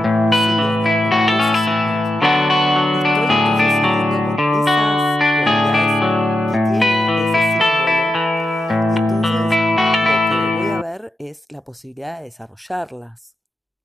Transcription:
Already playing: clean electric guitar E3 A4
0.04 clean electric guitar A2
0.32 clean electric guitar B4
0.59 clean electric guitar E3
0.86 clean electric guitar E4
1.12 clean electric guitar A2 F#4
1.28 clean electric guitar A4
1.39 clean electric guitar C#4
1.54 clean electric guitar E4
1.67 clean electric guitar E3
2.22 clean electric guitar D3 F#3 B3 D4 F#4
2.50 clean electric guitar F#4
2.76 clean electric guitar F#3
3.05 clean electric guitar D4
3.29 clean electric guitar A2 G#4
3.59 clean electric guitar D4
3.84 clean electric guitar F#3
4.38 clean electric guitar D3
4.67 clean electric guitar F#4
5.21 clean electric guitar D4
5.46 clean electric guitar A2 G#4
5.74 clean electric guitar D4
6.02 clean electric guitar F#3
6.54 clean electric guitar A2
6.82 clean electric guitar B4
7.09 clean electric guitar E3
7.34 clean electric guitar E4
7.60 clean electric guitar A4, muted clean electric guitar stroke
7.87 clean electric guitar E4
8.15 clean electric guitar E3
8.70 clean electric guitar A2
8.97 muted clean electric guitar stroke
9.24 clean electric guitar E3
9.52 clean electric guitar E4
9.78 clean electric guitar A2 F#4
9.94 clean electric guitar A4
10.06 clean electric guitar E4
10.31 clean electric guitar E3

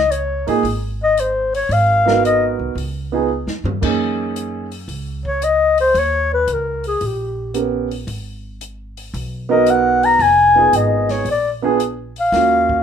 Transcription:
Already playing: upright bass C#2, clarinet D#5
0.11 clarinet C#5, closed hi-hat
0.47 upright bass G#2, grand piano A#3 D#4 F4 G#4, open hi-hat
0.63 upright bass G#1, open hi-hat
1.03 clarinet D#5
1.17 clarinet C5, closed hi-hat
1.55 clarinet C#5, open hi-hat
1.69 upright bass G#1, clarinet F5, open hi-hat
2.05 grand piano B3 D#4 F#4 A#4, snare
2.25 clarinet D#5, closed hi-hat
2.59 upright bass C2
2.75 upright bass C#2, open hi-hat
3.12 grand piano B3 D#4 F4 G#4
3.47 upright bass F2, snare
3.64 upright bass G2, mid tom
3.81 upright bass F#2, grand piano A#3 C#4 D#4 G#4, kick, crash
4.36 closed hi-hat
4.72 open hi-hat
4.88 upright bass C#2, open hi-hat
5.25 clarinet C#5, kick
5.42 clarinet D#5, closed hi-hat
5.78 clarinet C5, open hi-hat
5.94 upright bass D#2, open hi-hat
5.99 clarinet C#5
6.34 clarinet B4
6.47 upright bass C#2, closed hi-hat
6.53 clarinet A#4
6.84 clarinet G#4, open hi-hat
7.01 upright bass A#1, open hi-hat
7.06 clarinet G4
7.54 grand piano B3 C#4 G4 A#4, closed hi-hat
7.91 open hi-hat
8.07 upright bass G#1, open hi-hat
8.61 closed hi-hat
8.97 open hi-hat
9.14 upright bass B1, open hi-hat
9.49 grand piano B3 D#4 F#4 A#4, clarinet D#5
9.66 clarinet F#5, closed hi-hat
10.03 clarinet A#5, open hi-hat
10.19 upright bass F1, clarinet G#5, open hi-hat
10.55 grand piano B3 D#4 F4 G#4
10.73 upright bass G#1, clarinet D#5, closed hi-hat
11.09 clarinet C#5, snare, open hi-hat
11.25 upright bass A#1, open hi-hat
11.31 clarinet D5
11.62 grand piano B3 D4 F4 G#4
11.80 closed hi-hat
12.16 open hi-hat
12.20 clarinet F5
12.32 upright bass D#2, grand piano A#3 C#4 F4 F#4, snare, open hi-hat
12.69 kick

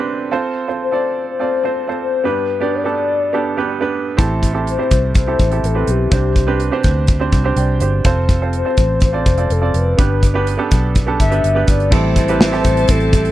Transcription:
Already playing: grand piano C3 C4 D4 G4 A4 B4 C5
0.31 grand piano C4 F4 A4 C5
0.68 grand piano C4 F4 A4 C5
0.82 soft synth lead C5
0.91 grand piano C4 F4 A4 D5
1.30 soft synth lead C5
1.39 grand piano C4 F4 A4 D5
1.63 grand piano C4 F4 A4 C5
1.88 grand piano C4 F4 A4 C5
2.02 soft synth lead C5
2.24 grand piano G2 B3 D4 G4 B4, soft synth lead B4
2.60 grand piano B3 D4 G4 D5
2.75 soft synth lead D5
2.84 grand piano B3 D4 G4 A4
3.33 grand piano B3 D4 G4 A4
3.57 grand piano B3 D4 G4 B4
3.81 grand piano B3 D4 G4 B4
4.17 fingered electric bass A1, grand piano A2 C4 E4 G4 A4, kick, closed hi-hat
4.43 kick, closed hi-hat
4.53 grand piano C4 E4 G4 A4
4.67 soft synth lead C5, closed hi-hat
4.78 grand piano C4 E4 G4 C5
4.91 fingered electric bass C2, kick, closed hi-hat
5.15 soft synth lead C5, kick, closed hi-hat
5.27 grand piano C4 E4 G4 A4
5.39 fingered electric bass A1, kick, closed hi-hat
5.51 grand piano C4 E4 G4 A4, closed hi-hat
5.64 fingered electric bass A1, soft synth lead A4, closed hi-hat
5.75 grand piano C4 E4 G4 B4
5.87 fingered electric bass B1, soft synth lead G4, closed hi-hat
6.11 fingered electric bass C2, grand piano C3 C4 D4 G4 C5, kick, closed hi-hat
6.36 kick, closed hi-hat
6.47 grand piano C4 D4 G4 B4
6.60 closed hi-hat
6.71 grand piano C4 D4 G4 C5
6.83 fingered electric bass D2, kick, closed hi-hat
7.07 kick, closed hi-hat
7.20 grand piano C4 D4 G4 C5
7.32 fingered electric bass C2, kick, closed hi-hat
7.44 grand piano C4 D4 G4 C5
7.56 fingered electric bass C2, grand piano D5 G5, closed hi-hat
7.80 fingered electric bass G1, grand piano G4 C5, closed hi-hat
8.04 fingered electric bass F1, grand piano C4 F4 A4 C5, kick, closed hi-hat
8.29 kick, closed hi-hat
8.42 grand piano C4 F4 A4 C5
8.53 soft synth lead C5, closed hi-hat
8.65 grand piano C4 F4 A4 C5
8.77 fingered electric bass A1, kick, closed hi-hat
9.00 soft synth lead C5, kick, closed hi-hat
9.13 grand piano C4 F4 A4 D5
9.26 fingered electric bass F1, kick, closed hi-hat
9.38 grand piano C4 F4 A4 D5, closed hi-hat
9.50 fingered electric bass F1, soft synth lead A4, closed hi-hat
9.61 grand piano C4 F4 A4 D5
9.74 fingered electric bass F1, soft synth lead B4, closed hi-hat
9.97 fingered electric bass G1, grand piano G2 B3 D4 G4 B4, kick, closed hi-hat
10.23 kick, closed hi-hat
10.34 grand piano B3 D4 G4 B4
10.47 closed hi-hat
10.58 grand piano B3 D4 G4 A4
10.71 fingered electric bass B1, kick, closed hi-hat
10.95 kick, closed hi-hat
11.07 grand piano B3 D4 G4 A4
11.20 fingered electric bass G1, soft synth lead E5, kick, closed hi-hat
11.30 grand piano B3 D4 G4 B4, closed hi-hat
11.44 fingered electric bass G1, closed hi-hat
11.55 grand piano B3 D4 G4 B4
11.68 fingered electric bass G1, soft synth lead D5, kick, closed hi-hat
11.80 closed hi-hat
11.91 fingered electric bass A1, clean electric guitar A2 E3 G3 C4 E4 A4, grand piano A2 C4 E4 G4 A4, string section G4 C5 E5 A5, soft synth lead C5, kick, crash
12.16 clean electric guitar G3 C4 E4 A4, kick, closed hi-hat
12.28 grand piano C4 E4 G4 B4, closed hi-hat
12.40 clean electric guitar A2 E3 G3 C4 E4 A4, snare
12.52 grand piano C4 E4 G4 A4, snare, closed hi-hat
12.63 fingered electric bass A1, clean electric guitar G3 C4 E4 A4, kick, closed hi-hat
12.77 closed hi-hat
12.88 fingered electric bass A1, clean electric guitar G3 C4 E4 A4, soft synth lead A4, kick, closed hi-hat
13.00 closed hi-hat
13.13 clean electric guitar G3 C4 E4 A4, kick, closed hi-hat
13.25 soft synth lead A4, closed hi-hat

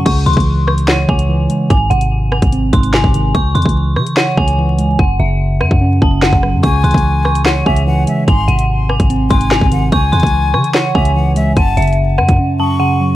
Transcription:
0.06 808-style bass C#2, tine electric piano C#3, synth bell C#6, kick, closed hi-hat, crash
0.26 808-style bass C#2, tine electric piano E3, synth bell C6, closed hi-hat
0.33 808-style bass C#2, kick, closed hi-hat
0.40 closed hi-hat
0.67 synth bell C#6, cross-stick
0.78 closed hi-hat
0.88 tine electric piano C#5, synth bell F#5, snare, clap
1.09 808-style bass C#2, tine electric piano C#3, synth bell G#5, kick
1.19 closed hi-hat
1.29 tine electric piano E3
1.50 tine electric piano G#3, closed hi-hat
1.70 808-style bass G#1, tine electric piano G#2, synth bell G#5, kick, closed hi-hat
1.90 808-style bass G#1, tine electric piano C3, synth bell F#5, closed hi-hat
2.01 closed hi-hat
2.32 synth bell G#5, cross-stick
2.42 808-style bass G#1, kick, closed hi-hat
2.52 tine electric piano C4, closed hi-hat
2.73 808-style bass G#1, tine electric piano G#2, synth bell C6, kick, closed hi-hat
2.83 closed hi-hat
2.94 tine electric piano C3, synth bell G#5, snare, clap
3.04 808-style bass G#1, kick
3.14 tine electric piano D#3, closed hi-hat
3.35 808-style bass C#2, tine electric piano C#3, synth bell C#6, kick, closed hi-hat
3.55 808-style bass E2, tine electric piano E3, synth bell C6, closed hi-hat
3.62 808-style bass C#2, kick, closed hi-hat
3.69 closed hi-hat
3.96 808-style bass C#3, synth bell C#6, cross-stick
4.07 closed hi-hat
4.17 tine electric piano C#5, synth bell F#5, snare, clap
4.37 808-style bass C#2, tine electric piano C#3, synth bell G#5, kick
4.48 closed hi-hat
4.58 tine electric piano E3
4.78 tine electric piano G#3, closed hi-hat
4.99 808-style bass F#1, tine electric piano F#2, synth bell F#5, kick
5.20 808-style bass F#1, tine electric piano C#3, synth bell E5
5.61 808-style bass F#2, synth bell F#5, cross-stick
5.71 808-style bass F#2, kick
5.81 tine electric piano C#4
6.02 808-style bass F#1, tine electric piano F#2, synth bell A5, kick
6.22 808-style bass G#1, tine electric piano C#3, synth bell F#5, snare, clap
6.33 808-style bass F#1, kick
6.43 tine electric piano F#3, cross-stick
6.53 808-style bass F#2
6.63 808-style bass C#2, tine electric piano C#3, flute G#5, synth bell C#6, kick, closed hi-hat
6.84 808-style bass C#2, tine electric piano E3, synth bell C6, closed hi-hat
6.91 808-style bass C#2, kick, closed hi-hat
6.98 closed hi-hat
7.25 synth bell C#6, cross-stick
7.35 closed hi-hat
7.45 tine electric piano C#5, flute F#5, synth bell F#5, snare, clap
7.66 808-style bass C#2, tine electric piano C#3, flute E5, synth bell G#5, kick
7.76 closed hi-hat
7.87 tine electric piano E3, flute F#5
8.07 tine electric piano G#3, flute E5, closed hi-hat
8.27 808-style bass G#1, tine electric piano G#2, synth bell G#5, flute C6, kick, closed hi-hat
8.48 808-style bass G#1, tine electric piano C3, synth bell F#5, closed hi-hat
8.59 closed hi-hat
8.89 synth bell G#5, cross-stick
9.00 808-style bass G#1, kick, closed hi-hat
9.10 tine electric piano C4, closed hi-hat
9.30 808-style bass G#1, tine electric piano G#2, flute G#5, synth bell C6, kick, closed hi-hat
9.41 closed hi-hat
9.51 tine electric piano C3, synth bell G#5, snare, clap
9.61 808-style bass G#1, kick
9.72 tine electric piano D#3, flute F#5, closed hi-hat
9.92 808-style bass C#2, tine electric piano C#3, flute G#5, synth bell C#6, kick, closed hi-hat
10.12 808-style bass E2, tine electric piano E3, synth bell C6, closed hi-hat
10.20 808-style bass C#2, kick, closed hi-hat
10.26 closed hi-hat
10.54 808-style bass C#3, synth bell C#6, cross-stick
10.64 closed hi-hat
10.74 tine electric piano C#5, flute F#5, synth bell F#5, snare, clap
10.95 808-style bass C#2, tine electric piano C#3, flute E5, synth bell G#5, kick
11.05 closed hi-hat
11.15 tine electric piano E3, flute F#5
11.36 tine electric piano G#3, flute E5, closed hi-hat
11.57 808-style bass F#1, tine electric piano F#2, synth bell F#5, flute A5, kick, closed hi-hat
11.77 808-style bass F#1, tine electric piano C#3, synth bell E5, closed hi-hat
11.82 closed hi-hat
11.87 closed hi-hat
11.93 closed hi-hat
12.18 808-style bass F#2, synth bell F#5, cross-stick
12.29 808-style bass F#2, kick, closed hi-hat
12.39 tine electric piano C#4
12.59 tine electric piano F#2, synth bell A5, flute C#6
12.80 tine electric piano C#3, synth bell F#5
13.01 tine electric piano F#3

